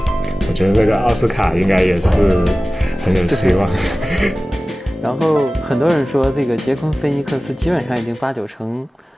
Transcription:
Already playing: steel-string acoustic guitar E4 C5, pedal steel guitar C5
0.00 pedal steel guitar E5
0.06 tuba G1, steel-string acoustic guitar C3 G4, resonator guitar played with a steel bar E5 C6, kick, snare
0.24 steel-string acoustic guitar E4, snare
0.41 steel-string acoustic guitar G3 G4, kick, snare, hi-hat pedal
0.58 steel-string acoustic guitar C5, snare
0.75 tuba C2, steel-string acoustic guitar C3 C5, resonator guitar played with a steel bar C5 G5, kick, snare
0.92 steel-string acoustic guitar G4, snare
1.09 steel-string acoustic guitar G3 E4, kick, snare, hi-hat pedal
1.26 snare
1.43 tuba G1, steel-string acoustic guitar C3 G4, kick, snare
1.60 steel-string acoustic guitar E4, snare
1.78 steel-string acoustic guitar G3 G4, kick, snare, hi-hat pedal
1.95 steel-string acoustic guitar C5, snare
2.12 tuba A1, steel-string acoustic guitar A2 C5, resonator guitar played with a steel bar A4 D5, pedal steel guitar C5 E5, kick, snare
2.29 steel-string acoustic guitar E4, resonator guitar played with a steel bar G4 E5, snare
2.46 steel-string acoustic guitar A3 C4, resonator guitar played with a steel bar A4 E5, kick, snare, hi-hat pedal
2.64 snare
2.72 snare
2.81 tuba E1, steel-string acoustic guitar E3 E4, resonator guitar played with a steel bar E4 C5, kick, snare
2.98 steel-string acoustic guitar C4, snare
3.15 steel-string acoustic guitar A3 E4, kick, snare, hi-hat pedal
3.29 upright piano D#5, snare
3.33 steel-string acoustic guitar E4, upright piano E5
3.49 tuba A1, steel-string acoustic guitar A2 E4, upright piano D5, kick, snare
3.67 steel-string acoustic guitar E4, upright piano A4, snare
3.83 steel-string acoustic guitar A3 C4, upright piano D5, kick, snare, hi-hat pedal
3.97 upright piano D#5, snare
4.02 upright piano E5
4.09 snare
4.18 tuba E1, steel-string acoustic guitar E3 E4, upright piano D5, kick, snare
4.35 steel-string acoustic guitar C4, upright piano A4, snare
4.52 steel-string acoustic guitar A3 E4, upright piano A4, kick, snare, hi-hat pedal
4.69 steel-string acoustic guitar C5, snare
4.86 tuba A1, steel-string acoustic guitar A2 C5, kick, snare
5.04 steel-string acoustic guitar E4, snare
5.19 steel-string acoustic guitar A3, upright piano C5, snare, hi-hat pedal
5.36 steel-string acoustic guitar A4, upright piano E5, snare
5.47 steel-string acoustic guitar C5
5.55 tuba E1, steel-string acoustic guitar E3 C4, kick, snare
5.71 upright piano D5, snare
5.89 steel-string acoustic guitar A3, upright piano C5, snare, hi-hat pedal
6.05 steel-string acoustic guitar E4, upright piano B4, snare
6.23 tuba A1, steel-string acoustic guitar A2 E4, upright piano C5, kick, snare
6.41 steel-string acoustic guitar E4, snare
6.58 tuba C2, steel-string acoustic guitar A3, snare, hi-hat pedal
6.76 steel-string acoustic guitar E4, snare
6.93 tuba B1, steel-string acoustic guitar E3 C4, kick, snare
7.10 snare
7.27 tuba A1, steel-string acoustic guitar A3, snare, hi-hat pedal
7.45 steel-string acoustic guitar C5, snare
7.62 tuba G1, steel-string acoustic guitar G3 B4, kick, snare
7.79 steel-string acoustic guitar B4, snare
7.96 steel-string acoustic guitar D4, snare, hi-hat pedal
8.14 steel-string acoustic guitar B4, snare

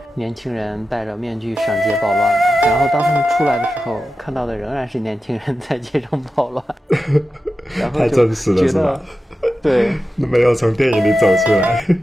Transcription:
Already playing: shamisen D4, shakuhachi D5
1.57 shamisen E4, shakuhachi E5
1.90 shamisen E4
1.96 shakuhachi F5
2.07 shamisen F4
2.63 shamisen A4
3.00 shamisen F4, shakuhachi F5
3.09 shamisen F4
3.16 shamisen F4
3.25 shamisen F4
3.31 shamisen F4
3.40 shamisen F4
3.46 shamisen F4
3.53 shamisen F4
3.64 shamisen F4
3.77 shamisen F4
10.93 shamisen E4, shakuhachi E5
11.46 shamisen E4
11.63 shamisen F4, shakuhachi F5

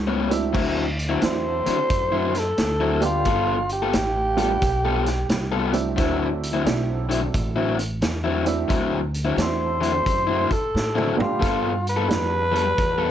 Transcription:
Already playing: upright bass C#2, tenor saxophone F#4
0.07 overdriven electric guitar A2 G3 B3 C#4
0.30 honky-tonk piano F#3 A3 C4 D4 E4, muted overdriven electric guitar stroke, closed hi-hat
0.53 upright bass D2, overdriven electric guitar D3 F#3 C4 E4, kick, crash
0.99 closed hi-hat
1.09 overdriven electric guitar D3 F#3 C4 E4
1.21 upright bass E2, honky-tonk piano F#3 A3 C4 D4 E4, tenor saxophone C5, muted overdriven electric guitar stroke, snare, closed hi-hat
1.66 overdriven electric guitar D3 F#3 C4 E4, muted upright bass stroke, closed hi-hat
1.79 muted overdriven electric guitar stroke
1.90 upright bass F#2, kick, closed hi-hat
2.12 overdriven electric guitar D3 F#3 C4 E4
2.35 tenor saxophone A4, muted overdriven electric guitar stroke, snare, closed hi-hat
2.58 upright bass D2, snare, closed hi-hat
2.80 overdriven electric guitar D3 F#3 C4 E4
3.01 honky-tonk piano G3 A3 B3 D4 G4, tenor saxophone F4, muted overdriven electric guitar stroke, closed hi-hat
3.25 upright bass G1, overdriven electric guitar G3 B3 F4 A4, kick, closed hi-hat
3.69 tenor saxophone G4, closed hi-hat
3.82 overdriven electric guitar G3 B3 F4 A4
3.93 upright bass A1, muted overdriven electric guitar stroke, snare, closed hi-hat
4.36 honky-tonk piano G3 A3 B3 D4 F4, overdriven electric guitar G3 B3 F4 A4, closed hi-hat
4.51 muted overdriven electric guitar stroke
4.62 upright bass B1, kick, snare, closed hi-hat
4.85 overdriven electric guitar G3 B3 F4 A4
5.06 muted overdriven electric guitar stroke, snare, closed hi-hat
5.29 upright bass C2, snare, closed hi-hat
5.52 overdriven electric guitar G3 B3 F4 A4
5.73 honky-tonk piano F#3 A3 C4 D4 E4, muted overdriven electric guitar stroke, closed hi-hat
5.96 upright bass D2, overdriven electric guitar D3 F#3 C4 E4, kick, snare, closed hi-hat
6.43 closed hi-hat
6.53 overdriven electric guitar D3 F#3 C4 E4
6.65 upright bass B1, honky-tonk piano F#3 A3 C4 D4 E4, muted overdriven electric guitar stroke, snare, closed hi-hat
7.09 overdriven electric guitar D3 F#3 C4 E4, closed hi-hat
7.22 muted overdriven electric guitar stroke
7.34 upright bass A1, kick, closed hi-hat
7.56 overdriven electric guitar D3 F#3 C4 E4
7.78 muted overdriven electric guitar stroke, closed hi-hat
8.01 upright bass E2, snare, closed hi-hat
8.24 overdriven electric guitar D3 F#3 C4 E4
8.45 honky-tonk piano F#3 A3 C4 D4 E4, muted overdriven electric guitar stroke, closed hi-hat
8.68 upright bass D2, overdriven electric guitar D3 F#3 C4 E4, kick, closed hi-hat
9.14 closed hi-hat
9.25 overdriven electric guitar D3 F#3 C4 E4
9.37 upright bass E2, honky-tonk piano F#3 A3 C4 D4 E4, muted overdriven electric guitar stroke, snare, closed hi-hat
9.42 tenor saxophone C5
9.81 overdriven electric guitar D3 F#3 C4 E4, closed hi-hat
9.93 muted overdriven electric guitar stroke
10.06 upright bass F#2, kick, closed hi-hat
10.27 overdriven electric guitar D3 F#3 C4 E4
10.50 tenor saxophone A4, muted overdriven electric guitar stroke, muted upright bass stroke, kick, closed hi-hat
10.75 upright bass A2, snare
10.95 overdriven electric guitar D3 F#3 C4 E4, mid tom
11.17 honky-tonk piano G3 A3 B3 D4 G4, muted overdriven electric guitar stroke, muted upright bass stroke, floor tom
11.21 tenor saxophone F4
11.40 upright bass G2, overdriven electric guitar G3 B3 F4 A4, kick, snare, closed hi-hat
11.87 tenor saxophone B4, closed hi-hat
11.97 overdriven electric guitar G3 B3 F4 A4
12.08 upright bass F2, honky-tonk piano G3 A3 B3 D4 F4, muted overdriven electric guitar stroke, snare, closed hi-hat
12.52 overdriven electric guitar G3 B3 F4 A4, closed hi-hat
12.64 muted overdriven electric guitar stroke
12.78 upright bass E2, kick, closed hi-hat
12.98 overdriven electric guitar G3 B3 F4 A4

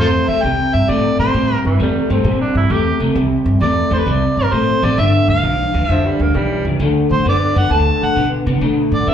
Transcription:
0.00 upright bass E2, clean electric guitar C3 A3, harmonica C5
0.28 upright bass E2, clean electric guitar C3 A3, harmonica E5
0.43 upright bass C2, clean electric guitar C3 G3, harmonica G5
0.74 upright bass G2, harmonica E5
0.88 upright bass A2, clean electric guitar C3 A3, harmonica D5
1.19 upright bass A#2, clean electric guitar C3 A3, harmonica C5
1.34 upright bass A2, clean electric guitar C3 G3
1.65 upright bass G2, tenor saxophone E3
1.79 upright bass E2, clean electric guitar C3 A3, tenor saxophone G3
2.10 upright bass G2, clean electric guitar C3 A3, tenor saxophone C4
2.24 upright bass A#2, clean electric guitar C3 G3
2.41 tenor saxophone D4
2.55 upright bass G2, tenor saxophone E4
2.70 upright bass E2, clean electric guitar C3 A3, tenor saxophone G4
3.00 upright bass C2, clean electric guitar C3 A3
3.15 upright bass C2, clean electric guitar C3 G3
3.46 upright bass G2
3.61 upright bass E2, clean electric guitar C3 A3, harmonica D5
3.90 upright bass E2, clean electric guitar C3 A3, harmonica C5
3.95 harmonica B4
4.06 upright bass C2, clean electric guitar C3 G3, harmonica D5
4.37 upright bass G2, harmonica A#4
4.52 upright bass A2, clean electric guitar C3 A3, harmonica C5
4.82 upright bass A1, clean electric guitar C3 A3, harmonica D5
4.97 upright bass G1, clean electric guitar G2 D3, harmonica E5
5.28 upright bass D2, harmonica F5
5.43 upright bass B1, clean electric guitar G2 E3
5.73 upright bass D2, clean electric guitar G2 E3
5.88 upright bass F2, clean electric guitar G2 D3, tenor saxophone F3, harmonica E5
6.05 tenor saxophone G3
6.19 upright bass D2, tenor saxophone A#3
6.34 upright bass B1, clean electric guitar G2 E3, tenor saxophone G3
6.65 upright bass C#2, clean electric guitar G2 E3
6.80 upright bass D2, clean electric guitar D3 A3
7.11 upright bass A2, harmonica C5
7.25 upright bass F#2, clean electric guitar D3 B3, harmonica D5
7.55 upright bass F#2, clean electric guitar D3 B3, harmonica F#5
7.71 upright bass D2, clean electric guitar D3 A3, harmonica A5
8.02 upright bass A2, harmonica F#5
8.16 upright bass B2, clean electric guitar D3 B3
8.46 upright bass C3, clean electric guitar D3 B3
8.61 upright bass B2, clean electric guitar D3 A3
8.92 upright bass A2, harmonica D5
9.07 upright bass F#2, clean electric guitar D3 B3, harmonica E5

